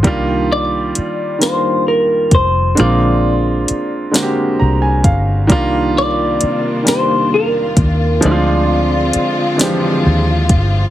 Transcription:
<<
  \new Staff \with { instrumentName = "Clean electric guitar" } { \time 6/8 \key c \minor \tempo 4. = 44 r8 d''4 c''8 bes'8 c''8 | d''2~ d''8 r8 | r8 d''4 c''8 bes'4 | d''2~ d''8 r8 | }
  \new Staff \with { instrumentName = "Grand piano" } { \time 6/8 \key c \minor r2. | r2 bes''16 aes''16 f''8 | r2. | r2. | }
  \new Staff \with { instrumentName = "Grand piano" } { \time 6/8 \key c \minor <ees g bes d' f'>4 r8 <ees g bes d' f'>4 r8 | <d aes bes c' f'>4 r8 <d aes bes c' fis' g'>4 r8 | <ees g bes d' f'>4 r8 <ees g bes d' g'>4 r8 | <f aes c' d' e' f'>4 r8 <e f aes c' d' g'>4 r8 | }
  \new Staff \with { instrumentName = "String section" } { \time 6/8 \key c \minor << { r2. | r2. | f'2.~ | f'2. | } \\ { r2. | r2. | <c ees bes d'>2. | <d aes c'>2. | } >> }
  \new Staff \with { instrumentName = "Fingered electric bass" } { \clef bass \time 6/8 \key c \minor c,4 r4. f,,8 | bes,,4 r4 c,8 g,,8 | c,4 r4. ees,8 | d,4 r4 ees,8 g,,8 | }
  \new DrumStaff \with { instrumentName = "Drums" } \drummode { \time 6/8 <hh bd>4 hh8 <hh sn>4 <hh bd>8 | hh4 hh8 <hh sn>4 <hh bd>8 | <hh bd>4 hh8 <hh sn>4 <hh bd>8 | hh4 hh8 <hh sn>4 <hh bd>8 | }
>>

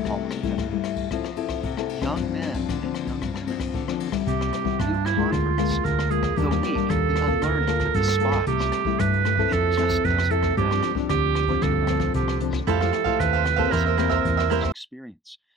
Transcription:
<<
  \new Staff \with { instrumentName = "Cavaquinho" } { \time 4/4 \key c \major \tempo 4 = 114 r1 | r1 | r1 | r1 |
r1 | r1 | <e' a' c'' f''>16 <c'' f''>16 r16 <a' c'' f''>8 <a' c'' f''>16 r16 <a' c'' f''>16 <e' bes' c'' e''>16 <bes' c'' e''>16 <e' bes' c'' e''>16 <bes' c'' e''>8 <bes' c'' e''>16 <e' bes' c'' e''>16 <bes' c'' e''>16 | }
  \new Staff \with { instrumentName = "Clarinet" } { \time 4/4 \key c \major r1 | r1 | g'4 d'8 e'8 f'4 bes'8 aes'8 | g'4 a'4 bes'4 a'4 |
g'4 b'4 a'4 b'8 a'8 | g'4 g'4 a'4 g'8 r8 | a'4 b'4 bes'2 | }
  \new Staff \with { instrumentName = "Nylon-string guitar" } { \time 4/4 \key c \major << { <g a e'>8. <g a e'>8 <g a e'>8. <c' e' a'>16 r16 <c' e' a'>8. <c' e' a'>8 <f c' d'>16~ | <f c' d'>8. <f c' d'>8 <f c' d'>4 r16 <f c' d'>8. <f c' d'>8 <g b e'>16~ | <g b e'>8. <g b e'>4 <aes bes f'>8. <aes bes f'>4 <aes bes f'>8 | <g bes d'>16 <g bes d'>8 <g bes d'>4 <bes f' a'>8. <bes f' a'>4 <bes f' a'>16 r16 |
<g a e'>8. <g a e'>8. <g a e'>16 <c' e' a'>8. <c' e' a'>8. r16 <c' e' a'>8 | <f c' d'>16 <f c' d'>8 <f c' d'>4 <f c' d'>8. <f c' d'>4 <f c' d'>16 r16 | <a e' g'>16 <a e' g'>8 <a e' g'>4 <bes c' g'>8. <bes c' g'>4 <bes c' g'>8 | } \\ { c4 g,4 f4 c4 | g,4 d4 g,4 d4 | c4 g,4 d4 d4 | ees4 bes,4 d4 d4 |
c4 g,4 f4 c4 | g,4 d4 g,4 d4 | f4 c4 e4 e4 | } >> }
  \new Staff \with { instrumentName = "Fingered electric bass" } { \clef bass \time 4/4 \key c \major r1 | r1 | c,8 r8 g,4 d,4 d,4 | ees,8 r8 ees,4 d,4 g,4 |
c,8 r8 g,4 f,4 f,4 | g,8 r8 d,4 d,4 c,4 | f,8 r8 ees,4 e,4 e,4 | }
  \new DrumStaff \with { instrumentName = "Drums" } \drummode { \time 4/4 <bd cymr ss>8 <cymr ss>16 <bd cymr>16 <bd cymr ss>8 <cymr ss>16 <bd cymr>16 <bd cymr ss>16 ss16 cymr16 <bd cymr ss>16 <bd cymr>16 ss16 cymr16 <bd cymr ss>16 | <bd cymr ss>8 <cymr ss>16 <bd cymr>16 <bd cymr ss>8 <cymr ss>16 <bd cymr>16 <bd cymr ss>16 ss16 cymr16 <bd cymr ss>16 <bd cymr>16 ss16 cymr16 <bd cymr ss>16 | <hh bd>16 ss16 <hh ss>16 bd16 <hh bd ss>16 hh16 <hh ss>16 bd16 <hh bd ss>8 <hh ss>16 <hh bd ss>16 <hh bd>16 ss16 hh16 <bd ss>16 | <hh bd>16 ss16 <hh ss>16 bd16 <hh bd ss>8 <hh ss>16 <hh bd>16 <hh bd ss>8 <hh ss>16 <hh bd ss>16 <hh bd>16 ss16 hh16 <bd ss>16 |
<hh bd>16 ss16 <hh ss>16 bd16 <hh bd ss>16 hh16 <hh ss>16 bd16 <hh bd ss>8 <hh ss>16 <hh bd ss>16 <hh bd>16 ss16 hh16 <bd ss>16 | <hh bd>16 ss16 <hh ss>16 bd16 <hh bd ss>8 <hh ss>16 <hh bd>16 <hh bd ss>8 <hh ss>16 <hh bd ss>16 <hh bd>16 ss16 hh16 <bd ss>16 | <hh bd>16 ss16 <hh ss>16 bd16 <hh bd ss>16 hh16 <hh ss>16 bd16 <hh bd ss>8 <hh ss>16 <hh bd ss>16 <hh bd>16 ss16 hh16 <bd ss>16 | }
>>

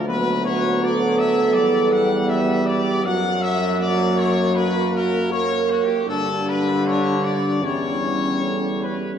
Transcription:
<<
  \new Staff \with { instrumentName = "Trumpet section" } { \time 4/4 \key fis \phrygian \tempo 4 = 79 b'8 cis''8 d''8 e''8 d''8 fis''8 e''8 d''8 | fis''8 e''8 d''8 cis''8 b'8 ais'8 \tuplet 3/2 { cis''8. fis'16 g'8 } | a'8 b'8 cis''8 d''8 cis''4. b'8 | }
  \new Staff \with { instrumentName = "French horn section" } { \time 4/4 \key fis \phrygian fis'4 a'2 g'4 | fis'2 fis'4 ais'4 | d'2 e'8 cis'8 a'8 g'8 | }
  \new Staff \with { instrumentName = "Euphonium" } { \time 4/4 \key fis \phrygian b1~ | b8 r8 ais2. | d'2 cis'2 | }
  \new Staff \with { instrumentName = "Trombone" } { \clef bass \time 4/4 \key fis \phrygian fis2 g2 | fis2.~ fis8 r8 | d2 g2 | }
  \new Staff \with { instrumentName = "Tuba" } { \clef bass \time 4/4 \key fis \phrygian d,2 e,2 | fis,2.~ fis,8 r8 | g,2 e,2 | }
>>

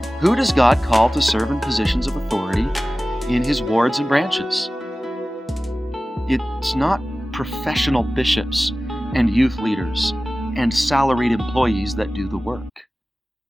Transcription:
<<
  \new Staff \with { instrumentName = "Ambient pad" } { \time 4/4 \key b \dorian \tempo 4 = 132 << { <cis'' gis''>1 | <fis' b'>1~ | <fis' b'>1 | a1~ |
a1~ | a1~ | a1 | } \\ { <e'' b''>1~ | <e'' b''>1~ | <e'' b''>1 | <b d'>1~ |
<b d'>1~ | <b d'>1~ | <b d'>1 | } >> }
  \new Staff \with { instrumentName = "Clean electric guitar" } { \time 4/4 \key b \dorian r8 gis'8 fis'2~ fis'8 gis'8 | r4 a'4 gis'8 a'8 r4 | r8 gis'8 fis'2 r4 | r4 a'4 gis'8 a'8 r4 |
r8 gis'8 fis'2~ fis'8 gis'8 | r4 a'4 gis'8 a'8 r4 | r8 gis'8 fis'2 r4 | }
  \new Staff \with { instrumentName = "Harp" } { \time 4/4 \key b \dorian <cis' e'>8 cis'8 cis'8 e'4 cis'8 cis'4 | e'8 e'8 e'8 fis'4 e'8 e'4 | e'8 e'8 e'8 fis'4 e'8 e'4 | r1 |
r1 | r1 | r1 | }
  \new Staff \with { instrumentName = "Handpan" } { \time 4/4 \key b \dorian << { r1 | b'1 | cis''1 | b'1~ |
b'1~ | b'1~ | b'1 | } \\ { e'1~ | e'1~ | e'1 | d'1~ |
d'1~ | d'1~ | d'1 | } >> }
  \new Staff \with { instrumentName = "Handpan" } { \time 4/4 \key b \dorian b1 | fis1~ | fis1 | a1~ |
a1~ | a1~ | a1 | }
  \new Staff \with { instrumentName = "808-style bass" } { \clef bass \time 4/4 \key b \dorian cis,4 cis,8 cis,2~ cis,8 | e,,4 r8 e,,2~ e,,8 | r1 | b,,4 r8 b,,2~ b,,8~ |
b,,4 b,,8 b,,2~ b,,8 | b,,4 r8 b,,2~ b,,8~ | b,,4 b,,8 b,,2~ b,,8 | }
  \new DrumStaff \with { instrumentName = "Drums" } \drummode { \time 4/4 hh8 hh8 hh8 <hho bd>8 <hc hh>8 hh16 ss16 hh8 <hh ss>8 | <hh bd>8 hh8 hh8 <hh bd ss>8 <hc hh>8 hh8 hh8 hh8 | r4 r4 r4 r4 | \tuplet 3/2 { hh16 hh16 hh16 r16 r16 r16 } r4 r4 r4 |
r4 r4 r4 r4 | r4 r4 r4 r4 | r4 r4 r4 r4 | }
>>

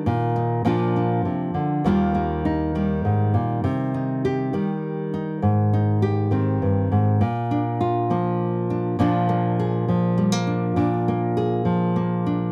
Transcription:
\new Staff \with { instrumentName = "Nylon-string guitar" } { \time 3/4 \key bes \mixolydian \tempo 4 = 101 << { r8 ees'8 <f bes d' f'>8 d'4. | <ees g bes f'>8 bes8 ees'8 g4.~ | g8 ees'8 g'8 g4 ees'8 | r8 ees'8 g'8 c'4. |
r8 d'8 f'8 bes4 d'8 | <f bes d' f'>8 bes8 aes'4 g16 bes16 d'8 | d'8 bes8 aes'4 bes8 d'8 | } \\ { <bes, ees>4 bes,4 c8 d8 | ees,4. ees8 aes,8 bes,8 | c4. ees4. | aes,4. ees8 g,8 aes,8 |
bes,4. f4. | bes,4. f4. | bes,4. f4. | } >> }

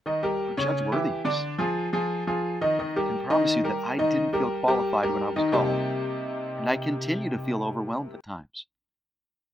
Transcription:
\new Staff \with { instrumentName = "Upright piano" } { \time 4/4 \key c \minor \tempo 4 = 175 <ees ees' ees''>8 <g g' bes'>4 <des des' des''>4 <e e' g'>4 <d d' d''>8~ | <d d' d''>8 <f f' aes'>4 <f f' aes'>4 <f f' aes'>4 <ees ees' ees''>8 | <ees ees' ees''>8 <g g' bes'>4 <ees ees' ees''>4 <g g' bes'>4 <ees ees' ees''>8~ | <ees ees' ees''>8 <g g' bes'>4 <g g' bes'>4 <g g' bes'>4 <ees ees' ees''>8 |
<c g bes c' ees' g'>1~ | <c g bes c' ees' g'>1 | }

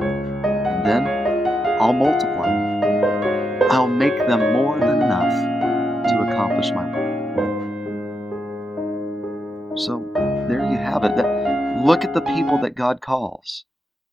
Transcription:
\new Staff \with { instrumentName = "Upright piano" } { \time 6/8 \key des \major \tempo 4. = 49 << { des''8 ees''16 ges''16 f''16 des''16 ees''16 ges''16 f''8 ges''8 | f''8 ees''16 c''16 des''8 c''8 des''16 ees''16 des''8 | ees''16 ges''16 f''8 ges''8 f''16 des''16 ees''8 des''8 | c''2~ c''8 r8 |
ees''8 f''8 ges''16 ees''16 f''8 ges''8 aes''16 ges''16 | } \\ { des,8 aes8 aes'8 f'8 aes'8 f'8 | aes,8 aes8 ges'8 aes'8 ges'8 ees'8 | bes,8 des'8 <des' f'>8 bes,8 des'8 <ees' g'>8 | aes,8 aes8 aes'8 ees'8 aes'8 ees'8 |
des,8 aes8 aes'8 des'8 aes'8 des'8 | } >> }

